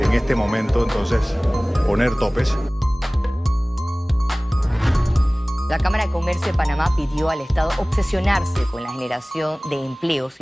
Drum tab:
HH |----------------|----------------|x--x----x--x--xx|x--x----x--xx-x-|
CP |--------x-------|------------x---|--------x-------|------------x---|
SD |----------------|------r-------r-|----------------|----------------|
BD |o-----o---o--o--|o-----o---o--o--|o-----o---o--o--|o-----o------o--|

HH |x--x----x--x--xx|----------------|
CP |--------x-------|----------------|
SD |----------------|o---------------|
BD |o-----o---o--o--|o---------------|